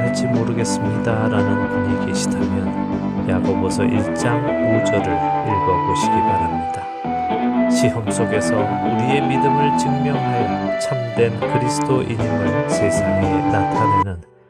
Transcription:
Already playing: clean electric guitar G3, string section B3 D4 G4 B4, flute E5
0.07 picked electric bass G1, clean electric guitar B3
0.33 picked electric bass D2, clean electric guitar G3, flute D5, snare, open hi-hat
0.59 picked electric bass G1, clean electric guitar D4, flute B4
0.85 picked electric bass G1, clean electric guitar G3, kick, open hi-hat
1.11 picked electric bass G1, clean electric guitar B3, kick
1.37 picked electric bass G1, clean electric guitar D4, snare, open hi-hat
1.63 picked electric bass G1, clean electric guitar B3, kick
1.88 picked electric bass G1, clean electric guitar G3, string section A4, kick, open hi-hat
2.15 picked electric bass G1, clean electric guitar B3
2.41 picked electric bass G2, clean electric guitar G3, snare, open hi-hat
2.66 picked electric bass G1, clean electric guitar D4
2.92 picked electric bass G1, clean electric guitar G3, kick, open hi-hat
3.18 picked electric bass D2, clean electric guitar B3, kick
3.43 picked electric bass G1, clean electric guitar D4, snare, open hi-hat
3.69 picked electric bass D#2, clean electric guitar B3, kick
3.94 picked electric bass E1, clean electric guitar E2 E3, string section B3 E4 G4 B4, flute D5
4.21 picked electric bass D2, clean electric guitar D3 D4
4.47 picked electric bass E1, clean electric guitar E2 E3, flute E5
4.74 picked electric bass G1, clean electric guitar G2 G3
4.99 picked electric bass D2, clean electric guitar D3 D4, flute G5
5.50 flute B5
6.02 picked electric bass A1, clean electric guitar A2 A3, flute A5
6.27 picked electric bass E1, clean electric guitar E2 E3
6.52 flute G5
7.04 picked electric bass E1, clean electric guitar E2, flute F#5
7.30 picked electric bass B1, clean electric guitar B2 B3
7.57 flute E5
7.82 picked electric bass E1, clean electric guitar E2
8.07 picked electric bass G1, clean electric guitar G2 G3, string section G3 D4 G4 D5, flute D5
8.33 picked electric bass E1, clean electric guitar E2 E3
8.58 picked electric bass G1, clean electric guitar G2 G3, flute F#5
8.85 picked electric bass A1, clean electric guitar A2 A3
9.10 picked electric bass E1, clean electric guitar E2 E3, flute G5
9.34 flute A5
9.87 flute G5
10.13 picked electric bass B1, clean electric guitar B2 B3, flute F#5
10.40 picked electric bass G1, clean electric guitar G2 G3
10.66 flute E5
11.17 picked electric bass G1, clean electric guitar G2
11.42 picked electric bass D2, clean electric guitar D3 D4
11.94 picked electric bass G1, clean electric guitar G2
12.19 picked electric bass E1, clean electric guitar E2 E3, string section B3 E4 B4, flute D5, kick, open hi-hat, shaker
12.45 picked electric bass D2, clean electric guitar D3 D4, shaker
12.71 picked electric bass E1, clean electric guitar E2 E3, flute E5, snare, open hi-hat, shaker
12.97 picked electric bass G1, clean electric guitar G2 G3, kick, shaker
13.22 picked electric bass D2, clean electric guitar D3 D4, flute G5, kick, open hi-hat, shaker
13.48 kick, shaker
13.74 flute B5, snare, open hi-hat, shaker

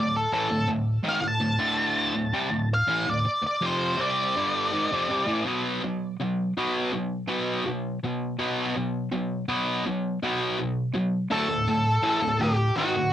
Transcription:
Already playing: distorted electric guitar D2 A2
0.00 lead electric guitar D5
0.17 lead electric guitar A4
0.33 distorted electric guitar A2 E3, lead electric guitar A4
0.51 distorted electric guitar D2 A2
0.68 distorted electric guitar D2 A2
1.04 distorted electric guitar G#2 D#3
1.09 lead electric guitar F5
1.21 distorted electric guitar D2 A2
1.28 lead electric guitar A5
1.40 distorted electric guitar D2 A2
1.59 distorted electric guitar D2 A2 D3
2.14 distorted electric guitar D2 A2
2.33 distorted electric guitar C3 G3
2.51 distorted electric guitar D2 A2
2.74 lead electric guitar F5
2.87 distorted electric guitar A2 E3
3.07 distorted electric guitar D2 A2, lead electric guitar D5
3.25 muted distorted electric guitar stroke
3.42 muted distorted electric guitar stroke
3.47 lead electric guitar D5
3.61 distorted electric guitar F2 C3 F3
3.66 lead electric guitar C5
3.97 distorted electric guitar C3 G3 C4, lead electric guitar D5
4.36 distorted electric guitar G2 D3 G3
4.72 distorted electric guitar G#2 D#3
4.92 distorted electric guitar F2 C3
5.09 distorted electric guitar C3 G3
5.26 distorted electric guitar A2 E3
5.45 distorted electric guitar B2 F#3 B3
5.84 distorted electric guitar B2 F#3
6.20 distorted electric guitar B2 F#3
6.57 distorted electric guitar B2 F#3 B3
6.93 distorted electric guitar B2 F#3
7.28 distorted electric guitar B2 F#3 B3
7.65 distorted electric guitar B2 F#3
8.03 distorted electric guitar B2 F#3
8.39 distorted electric guitar B2 F#3 B3
8.77 distorted electric guitar B2 F#3
9.12 distorted electric guitar B2 F#3
9.48 distorted electric guitar B2 F#3 B3
9.86 distorted electric guitar B2 F#3
10.22 distorted electric guitar B2 F#3 B3
10.59 distorted electric guitar B2 F#3
10.94 distorted electric guitar B2 F#3
11.30 distorted electric guitar D2 A2, lead electric guitar A4 A5
11.49 distorted electric guitar D2 A2
11.68 distorted electric guitar D2 A2
12.03 distorted electric guitar A2 E3
12.22 distorted electric guitar D2 A2
12.40 distorted electric guitar D2 A2, lead electric guitar G4 G5
12.77 distorted electric guitar G#2 D#3, lead electric guitar F#4 F#5
12.96 distorted electric guitar D2 A2

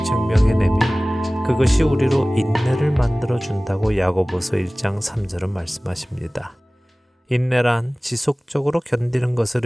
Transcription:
Already playing: tine electric piano F2 A3 C4 E4 G4, ambient pad F3 E5 A5 C6
0.34 fingered electric bass G1, tine electric piano F2 A3 C4, kick, shaker
0.39 tine electric piano E4 A4
0.81 cross-stick, closed hi-hat
1.24 shaker
1.61 tine electric piano G2 A#3
1.67 tine electric piano D4, ambient pad G4 F5 G5, kick, closed hi-hat
1.71 tine electric piano F4 G4
1.81 tine electric piano A4
2.11 closed hi-hat, shaker
2.55 cross-stick, closed hi-hat
2.96 kick
3.02 shaker
3.41 closed hi-hat
3.83 kick, shaker
4.25 tine electric piano C3 A#3 D4, ambient pad A#3 E5 D6, cross-stick, closed hi-hat
4.30 tine electric piano E4 A4
4.71 shaker
5.09 tine electric piano F2 A3
5.14 tine electric piano C4, ambient pad C5 E5 E6, kick, closed hi-hat
5.19 tine electric piano E4 G4
5.58 closed hi-hat, shaker
6.03 cross-stick, closed hi-hat
6.50 shaker
6.89 closed hi-hat
7.31 kick, closed hi-hat, shaker
7.76 tine electric piano E4 C5, cross-stick, closed hi-hat
8.04 tine electric piano C4 A4
8.19 shaker
8.48 tine electric piano A3 F4

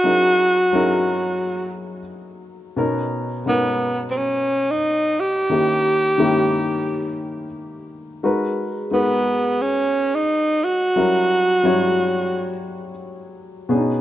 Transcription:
Already playing: tenor saxophone F#4
0.04 grand piano F#3 C#4 D#4 E4 G#4 A#4
0.73 grand piano F#3 C#4 D#4 E4 G#4 A#4
2.76 grand piano B2 B3 C#4 D#4 A#4
3.46 grand piano B2 B3 C#4 D#4 A#4, tenor saxophone B3
4.11 tenor saxophone C4
4.18 tenor saxophone C#4
4.71 tenor saxophone D#4
5.20 tenor saxophone G4
5.50 grand piano D#3 A#3 C#4 E4 G4
6.18 grand piano D#3 A#3 C#4 E4 G4
8.23 grand piano G#3 D#4 F#4 A#4 B4
8.91 grand piano G#3 D#4 F#4 A#4 B4, tenor saxophone B3
9.62 tenor saxophone C#4
10.15 tenor saxophone D#4
10.65 tenor saxophone F#4
10.96 grand piano F#3 G3 C#4 E4 A#4
11.63 grand piano F#3 G3 C#4 E4 C#5
13.69 grand piano B2 B3 C#4 D4 G#4
13.77 grand piano D#4

